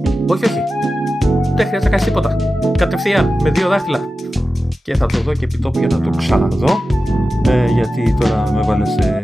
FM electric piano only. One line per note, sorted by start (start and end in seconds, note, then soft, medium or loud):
0.00 0.04 D3 medium
0.00 0.78 D3 medium
0.00 0.04 G#3 medium
0.00 0.05 B3 medium
0.00 0.06 C#4 medium
0.00 0.85 F4 loud
0.04 0.78 G#3 medium
0.04 0.79 B3 medium
0.04 0.79 C#4 medium
0.04 0.79 G#4 medium
0.82 1.19 D3 medium
0.82 1.20 G#3 medium
0.82 1.20 B3 medium
0.82 1.20 C#4 medium
0.82 1.21 F4 medium
1.21 2.50 C#3 loud
1.21 2.51 F#3 medium
1.21 2.51 B3 medium
1.21 2.51 E4 medium
1.21 2.52 A4 loud
2.62 3.13 C#3 medium
2.62 3.13 F#3 medium
2.62 3.14 B3 medium
2.62 3.14 E4 medium
2.62 3.14 A4 medium
3.16 4.33 C#3 medium
3.16 4.33 F#3 medium
3.16 4.33 B3 medium
3.16 4.34 E4 medium
3.16 4.34 F#4 medium
5.74 6.25 C#3 medium
5.74 6.25 F#3 medium
5.74 6.25 B3 medium
5.74 6.26 E4 medium
5.74 6.26 G#4 loud
6.28 7.02 C#3 medium
6.28 7.02 F#3 medium
6.28 7.02 B3 medium
6.28 7.03 E4 medium
6.28 7.03 F#4 medium
7.05 7.42 C#3 medium
7.05 7.43 F#3 medium
7.05 7.44 G#3 medium
7.05 7.43 B3 medium
7.05 7.43 E4 medium
7.44 8.74 B2 loud
7.44 8.74 E3 medium
7.44 8.74 A3 medium
7.44 8.75 D4 medium
7.44 8.75 F#4 loud
8.85 9.20 B2 medium
8.85 9.20 E3 medium
8.85 9.20 A3 medium
8.85 9.20 D4 medium
8.85 9.20 F#4 medium